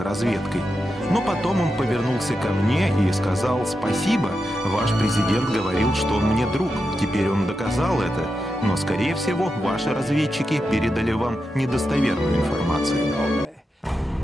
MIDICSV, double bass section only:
0, 0, Header, 1, 2, 480
1, 0, Start_track
1, 0, Tempo, 473560
1, 46, Time_signature, 4, 2, 24, 8
1, 4845, Tempo, 479233
1, 8685, Tempo, 510638
1, 11565, Tempo, 482703
1, 13327, End_track
2, 0, Start_track
2, 0, Title_t, "Double bass section"
2, 0, Program_c, 0, 48
2, 45, Note_on_c, 0, 31, 73
2, 973, Note_off_c, 0, 31, 0
2, 1014, Note_on_c, 0, 33, 67
2, 1962, Note_off_c, 0, 33, 0
2, 1986, Note_on_c, 0, 31, 76
2, 3879, Note_off_c, 0, 31, 0
2, 3891, Note_on_c, 0, 31, 80
2, 4285, Note_off_c, 0, 31, 0
2, 4851, Note_on_c, 0, 33, 87
2, 5245, Note_off_c, 0, 33, 0
2, 5802, Note_on_c, 0, 38, 91
2, 6200, Note_off_c, 0, 38, 0
2, 6752, Note_on_c, 0, 30, 81
2, 7156, Note_off_c, 0, 30, 0
2, 7713, Note_on_c, 0, 35, 81
2, 8119, Note_off_c, 0, 35, 0
2, 8682, Note_on_c, 0, 31, 77
2, 9072, Note_off_c, 0, 31, 0
2, 9636, Note_on_c, 0, 33, 74
2, 10047, Note_off_c, 0, 33, 0
2, 10604, Note_on_c, 0, 28, 73
2, 11008, Note_off_c, 0, 28, 0
2, 11570, Note_on_c, 0, 38, 88
2, 11991, Note_off_c, 0, 38, 0
2, 12053, Note_on_c, 0, 38, 88
2, 12469, Note_off_c, 0, 38, 0
2, 12531, Note_on_c, 0, 38, 88
2, 12950, Note_off_c, 0, 38, 0
2, 13007, Note_on_c, 0, 38, 86
2, 13327, Note_off_c, 0, 38, 0
2, 13327, End_track
0, 0, End_of_file